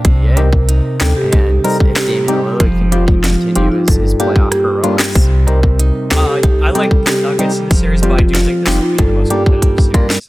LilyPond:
<<
  \new Staff \with { instrumentName = "Marimba" } { \time 4/4 \key c \minor \tempo 4 = 94 r8 bes'16 r8. a'16 g'16 g'16 r16 a'16 r16 g'8. r16 | r8 f'16 r8. ees'16 f'16 a'16 r16 g'16 r16 g'8. r16 | r8 bes'16 r8. a'16 g'16 g'16 r16 a'16 r16 g'8. r16 | r8 f'16 r8. ees'16 f'16 a'16 r16 g'16 r8. bes'16 r16 | }
  \new Staff \with { instrumentName = "Synth stab" } { \time 4/4 \key c \minor r8 <g c' ees' g'>8 r8 <g c' ees' g'>8 r8 <g c' ees' bes'>8 r8 <g c' ees' g'>8 | r8 <g c' f' g'>8 r8 <g c' f' g'>8 r8 <g bes d' g'>8 r8 <g bes d' f'>8 | r8 <g c' ees' g'>8 r8 <g c' ees' g'>8 r8 <g c' ees' g'>8 r8 <g c' ees' g'>8 | r8 <g c' f' g'>8 r8 <g c' f' g'>8 r8 <g bes d' g'>8 r8 <g bes d' f'>8 | }
  \new Staff \with { instrumentName = "Nylon-string guitar" } { \time 4/4 \key c \minor c8 c'8 ees'8 c'8 ees'8 g8 c'8 g8 | f8 c'8 f'8 c'8 g,8 g8 bes8 g8 | c8 c'8 ees'4 ees'8 g8 c'8 g8 | f8 c'8 f'4 g,8 g8 bes8 g8 | }
  \new Staff \with { instrumentName = "Sub bass" } { \clef bass \time 4/4 \key c \minor c,4~ c,16 r16 d,16 r16 c,8 r4. | f,,4~ f,,16 r16 f,,16 r16 g,,8 r4. | c,4~ c,16 r16 d,16 r16 c,8 r4. | f,,4~ f,,16 r16 f,,16 r16 g,,8 r4. | }
  \new DrumStaff \with { instrumentName = "Drums" } \drummode { \time 4/4 <hh bd>8 hh16 bd16 hh8 <hc hh sn>8 <hh bd>8 hh16 bd16 <hc hh ss sn>8 hh8 | <hh bd>8 hh16 bd16 <hh sn>8 hh8 <hh bd>8 hh16 bd16 <hh ss>8 hh16 <hc sn>16 | <hh bd>8 hh16 bd16 hh8 <hc hh sn>8 <hh bd>8 hh16 bd16 <hc hh ss sn>8 hh8 | <hh bd>8 hh16 bd16 <hh sn>8 <hc hh sn>8 <hh bd>8 hh16 bd16 <hh bd>16 bd16 <hh bd>16 sn16 | }
>>